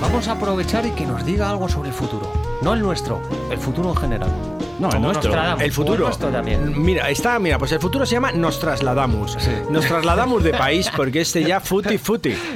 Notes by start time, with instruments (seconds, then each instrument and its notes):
0.07 upright bass D#2, grand piano D#3 F#3 C#4 F4, flugelhorn G#4, kick, closed hi-hat
0.30 flugelhorn F#4
0.40 closed hi-hat, shaker
0.48 flugelhorn F4 F#4
0.72 flugelhorn G#4, snare, closed hi-hat
0.94 flugelhorn F#4
1.04 grand piano D#3 F#3 C#4 F4, shaker
1.16 flugelhorn F4
1.36 upright bass A#1, flugelhorn D#4, kick, closed hi-hat
1.58 flugelhorn F4
1.69 kick, shaker
1.80 flugelhorn F#4
2.01 flugelhorn G#4, snare, closed hi-hat
2.33 upright bass A#1, kick, shaker
2.44 flugelhorn A#4
2.65 upright bass C2, flugelhorn F#4, closed hi-hat
2.87 flugelhorn G#4
2.98 closed hi-hat, shaker
3.09 flugelhorn A#4
3.30 grand piano D#3 A#3 C4 F#4, flugelhorn C5, snare, closed hi-hat
3.51 flugelhorn C#4
3.63 shaker
3.73 flugelhorn D#4
3.94 upright bass F1, flugelhorn F4, kick, closed hi-hat
4.16 flugelhorn F#4
4.26 grand piano F3 A3 D#4 F#4, kick, shaker
4.38 flugelhorn D#4
4.59 flugelhorn F4, snare, closed hi-hat
4.82 flugelhorn A4
4.92 kick, shaker
5.24 upright bass A#1, grand piano F3 A#3 C#4 G#4, kick, closed hi-hat
5.57 closed hi-hat, shaker
5.89 snare, closed hi-hat
6.20 grand piano F3 A#3 C#4 G#4, shaker
6.52 upright bass F2, flugelhorn C#5, kick, closed hi-hat
6.75 flugelhorn B4
6.85 kick, shaker
7.07 flugelhorn A#4
7.17 snare, closed hi-hat
7.40 flugelhorn A4
7.50 upright bass A#1, kick, closed hi-hat, shaker
7.72 flugelhorn G#4
7.82 upright bass F1, flugelhorn A#4, closed hi-hat
8.04 flugelhorn B4
8.15 closed hi-hat, shaker
8.37 flugelhorn C#5
8.47 snare, closed hi-hat
8.78 grand piano G#3 B3 D4 A#4, shaker
9.10 upright bass A#1, flugelhorn G#4, kick, closed hi-hat
9.42 grand piano G#3 B3 D4 A#4, kick, shaker
9.66 flugelhorn A#4
9.76 snare, closed hi-hat
10.08 flugelhorn B4, kick, shaker
10.40 upright bass D#2, flugelhorn C#5, kick, closed hi-hat
10.63 flugelhorn D#5
10.73 closed hi-hat, shaker